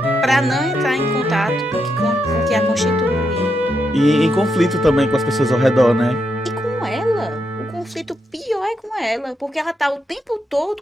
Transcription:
0.02 0.26 C#3 medium
0.02 0.25 C#3 medium
0.02 0.26 E5 loud
0.26 0.51 B2 medium
0.26 0.48 B2 medium
0.26 0.61 C#4 soft
0.26 0.62 E4 soft
0.26 0.62 G#4 medium
0.26 0.52 G#5 medium
0.26 0.34 G#5 loud
0.50 0.73 C#3 medium
0.50 0.72 C#3 medium
0.50 0.73 F#5 loud
0.50 0.76 F#5 loud
0.74 0.82 D3 medium
0.74 0.96 D3 medium
0.74 0.85 F#4 medium
0.74 1.00 F#4 loud
0.97 1.22 C#3 medium
0.97 1.21 C#3 medium
0.97 1.16 A3 medium
0.97 1.34 D4 medium
0.97 1.34 F#4 medium
0.97 1.24 G#4 medium
0.97 1.23 G#4 medium
1.22 1.46 E3 medium
1.22 1.47 A4 medium
1.22 1.29 A4 loud
1.47 1.55 D3 medium
1.47 1.71 D3 medium
1.47 1.73 B4 medium
1.47 1.54 B4 loud
1.72 1.80 B2 medium
1.72 1.96 B2 medium
1.72 2.11 D4 soft
1.72 2.11 F#4 soft
1.72 1.99 C#5 medium
1.72 1.80 C#5 loud
1.98 2.06 G#2 medium
1.98 2.22 G#2 medium
1.98 2.25 D5 medium
1.98 2.27 D5 loud
2.24 2.51 E2 medium
2.24 2.49 E2 medium
2.24 2.78 C#5 medium
2.24 2.79 C#5 loud
2.51 2.78 G#2 medium
2.51 2.76 G#2 medium
2.51 2.71 A3 soft
2.51 2.92 C#4 soft
2.51 2.92 E4 medium
2.78 3.06 F#2 medium
2.78 3.04 F#2 medium
2.78 3.08 A4 medium
2.78 3.09 A4 loud
3.07 3.36 E2 medium
3.07 3.34 E2 medium
3.07 3.97 B4 medium
3.07 3.98 B4 loud
3.36 3.64 F#2 medium
3.36 3.45 F#2 medium
3.36 3.81 G#3 soft
3.36 3.81 D4 soft
3.36 3.81 E4 soft
3.67 3.95 D2 medium
3.67 3.97 D2 medium
3.98 7.67 A2 medium
3.98 7.67 A4 medium
3.98 7.68 A4 medium
4.05 7.74 A3 medium
4.12 7.81 C#4 medium
4.19 7.88 E4 medium
4.26 7.95 C#5 medium

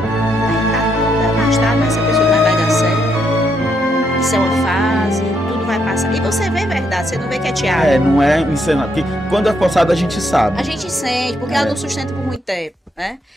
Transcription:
0.03 3.55 A1 medium
0.03 1.77 A2 medium
0.03 3.54 A3 medium
0.03 1.35 A3 loud
0.03 3.54 C#4 medium
0.03 3.59 E4 medium
0.03 1.39 A4 loud
0.03 0.96 C#5 medium
0.03 1.35 A5 loud
0.03 1.40 A5 medium
0.49 1.20 E3 medium
0.94 1.34 C#4 medium
0.94 1.34 E4 medium
0.94 1.34 A4 medium
0.94 1.40 B4 medium
1.37 1.81 C#4 medium
1.37 1.82 C#4 medium
1.37 2.09 C#4 medium
1.37 1.81 A4 medium
1.37 1.83 C#5 medium
1.37 1.81 C#6 loud
1.37 1.83 C#6 medium
1.81 3.55 A2 medium
1.81 3.14 D#4 loud
1.81 2.27 F#4 medium
1.81 3.11 D#5 loud
1.81 3.14 D#5 medium
1.81 3.16 D#6 loud
1.81 3.14 D#6 loud
2.26 2.70 E3 medium
2.26 2.72 G#4 medium
2.70 3.11 E3 soft
2.70 3.11 C#4 soft
2.70 3.16 A4 medium
2.70 3.11 A4 medium
3.12 3.58 C#4 medium
3.12 3.59 C#4 medium
3.12 3.59 C#4 soft
3.12 3.45 B4 medium
3.12 3.58 C#5 medium
3.12 3.58 C#6 medium
3.12 3.58 C#6 loud
3.56 7.14 F2 medium
3.56 5.31 F2 medium
3.56 7.10 A3 medium
3.56 4.87 C4 loud
3.56 7.10 C4 medium
3.56 4.88 C4 medium
3.56 7.10 F4 medium
3.56 4.93 C5 medium
3.56 4.05 C5 medium
3.56 4.66 C6 medium
3.56 4.89 C6 loud
4.03 4.74 C3 medium
4.03 5.08 A4 medium
4.49 4.88 C4 soft
4.49 4.88 F4 soft
4.49 4.88 A4 medium
4.90 5.34 G3 medium
4.90 5.35 G3 medium
4.90 5.62 C4 soft
4.90 5.37 G4 medium
4.90 5.35 G5 medium
4.90 5.36 G5 medium
5.34 7.11 F2 medium
5.34 6.52 A3 medium
5.34 6.69 A3 medium
5.34 6.51 A4 medium
5.34 5.81 D5 medium
5.34 6.71 A5 medium
5.34 6.69 A5 medium
5.79 6.51 C3 soft
5.79 7.14 C5 medium
6.25 6.65 C4 soft
6.25 6.65 F4 soft
6.25 6.66 A4 soft
6.68 6.91 G3 medium
6.68 7.14 C4 soft
6.68 6.92 G4 medium
6.68 6.91 G5 medium
6.68 6.95 G5 medium
6.90 7.14 E3 medium
6.90 7.14 E4 medium
6.90 7.14 E5 medium
6.90 7.15 E5 medium
7.13 8.91 C#2 medium
7.13 10.79 C#2 medium
7.13 10.79 F#3 medium
7.13 8.49 F#3 medium
7.13 8.47 F#3 medium
7.13 10.81 C#4 medium
7.13 8.50 F#4 medium
7.13 10.79 F#4 medium
7.13 7.60 C#5 medium
7.13 8.50 F#5 medium
7.13 8.52 F#5 medium
7.59 8.31 G#2 soft
7.59 8.06 B4 medium
8.04 8.45 C#4 soft
8.04 8.45 F#4 soft
8.04 8.51 A4 soft
8.48 8.94 G#3 medium
8.48 8.95 G#3 medium
8.48 9.22 C#4 soft
8.48 8.96 G#4 medium
8.48 8.94 G#5 medium
8.48 8.98 G#5 medium
8.94 10.79 C#2 soft
8.94 9.63 F#3 medium
8.94 9.64 F#3 medium
8.94 9.64 F#4 medium
8.94 10.83 C#5 medium
8.94 9.64 F#5 medium
8.94 9.66 F#5 medium
9.41 10.15 G#2 soft
9.62 9.86 E3 soft
9.62 9.88 E4 soft
9.62 9.90 E5 soft
9.62 9.87 E5 medium
9.86 10.10 D#3 soft
9.86 10.30 C#4 soft
9.86 10.12 D#4 soft
9.86 10.31 F#4 soft
9.86 10.31 G#4 soft
9.86 10.11 D#5 medium
9.86 10.14 D#5 soft
10.10 10.34 C#3 soft
10.10 10.34 C#4 soft
10.10 10.34 C#5 medium
10.10 10.35 C#5 soft
10.33 10.82 D#3 soft
10.33 10.81 D#3 soft
10.33 10.83 C#4 soft
10.33 10.83 D#4 soft
10.33 10.83 D#5 medium
10.33 10.84 D#5 soft
10.82 12.36 F#2 soft
10.82 12.36 C#3 soft
10.82 12.36 A3 soft
10.82 12.36 C#4 soft
10.82 12.36 G#4 soft
10.82 11.70 A4 soft
10.82 12.36 C#5 soft
11.32 12.09 C#3 soft
11.80 12.26 A3 soft
11.80 12.25 C#4 soft
11.80 12.25 F#4 soft
11.80 12.36 G#4 soft
12.29 12.36 C#4 soft

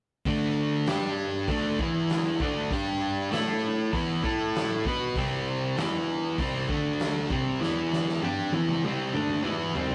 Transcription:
0.25 0.86 D3 medium
0.25 0.87 A3 loud
0.25 0.87 D4 loud
0.25 kick medium
0.25 open hi-hat medium
0.86 1.48 G3 medium
0.86 1.49 D4 medium
0.86 1.49 G4 medium
0.86 snare loud
0.86 open hi-hat medium
1.48 1.78 D3 medium
1.48 1.78 A3 medium
1.48 1.79 D4 loud
1.48 kick loud
1.48 open hi-hat medium
1.79 2.39 E3 medium
1.79 2.40 B3 medium
1.79 2.41 E4 loud
1.79 kick loud
2.10 snare loud
2.10 open hi-hat medium
2.40 2.70 D3 medium
2.40 2.71 A3 medium
2.40 2.71 D4 loud
2.40 kick loud
2.71 3.31 G3 loud
2.71 3.32 D4 medium
2.71 3.32 G4 loud
2.71 kick loud
2.71 open hi-hat medium
3.31 3.92 A3 loud
3.31 3.93 E4 loud
3.31 3.93 A4 loud
3.31 snare loud
3.31 open hi-hat medium
3.93 4.23 E3 medium
3.93 4.23 B3 loud
3.93 4.23 E4 medium
3.93 kick medium
3.93 open hi-hat medium
4.24 4.84 A3 medium
4.24 4.85 E4 medium
4.24 4.85 A4 medium
4.24 kick loud
4.55 snare loud
4.55 open hi-hat soft
4.85 5.15 B3 medium
4.85 5.16 F#4 medium
4.85 5.16 B4 loud
4.85 kick medium
5.16 5.76 C3 loud
5.16 5.77 G3 loud
5.16 5.77 C4 loud
5.16 kick loud
5.16 open hi-hat medium
5.77 6.37 E3 loud
5.77 6.38 B3 medium
5.77 6.38 E4 loud
5.77 snare loud
5.77 open hi-hat medium
6.38 6.68 C3 medium
6.38 6.69 G3 medium
6.38 6.69 C4 medium
6.38 kick loud
6.38 open hi-hat medium
6.69 7.29 D3 medium
6.69 7.29 A3 medium
6.69 7.30 D4 medium
6.69 kick medium
7.00 snare medium
7.00 open hi-hat medium
7.30 7.60 C3 medium
7.30 7.60 G3 medium
7.30 7.60 C4 loud
7.30 kick loud
7.60 8.21 E3 loud
7.60 8.21 B3 loud
7.60 8.22 E4 loud
7.60 snare medium
7.93 snare medium
8.09 snare medium
8.22 8.52 G3 medium
8.22 8.52 D4 medium
8.22 8.52 G4 loud
8.22 high tom medium
8.52 8.82 E3 loud
8.52 8.82 B3 loud
8.52 8.83 E4 loud
8.52 high tom medium
8.68 mid tom medium
8.84 9.13 C3 medium
8.84 9.13 G3 medium
8.84 9.14 C4 medium
8.84 mid tom medium
9.13 9.43 D3 medium
9.13 9.43 A3 medium
9.13 9.43 D4 medium
9.13 mid tom medium
9.30 mid tom medium
9.44 9.73 E3 loud
9.44 9.74 B3 loud
9.44 9.74 E4 loud
9.44 mid tom medium
9.74 9.94 C3 medium
9.74 9.94 G3 medium
9.74 9.94 C4 medium
9.74 floor tom medium
9.91 floor tom medium

